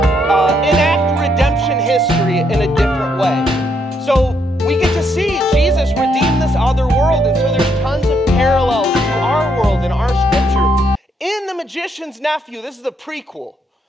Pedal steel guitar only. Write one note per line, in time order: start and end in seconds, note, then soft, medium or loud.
0.03 2.75 A4 medium
0.03 0.29 C5 medium
0.03 2.76 F5 medium
0.29 2.75 D5 medium
2.77 3.02 A4 medium
2.77 3.03 D5 medium
2.77 2.99 F5 medium
2.99 8.22 G4 medium
2.99 8.23 E5 medium
3.03 8.22 C5 medium
8.95 10.96 G4 medium
8.95 10.96 C5 medium
8.95 9.17 E5 medium
9.17 10.96 F5 medium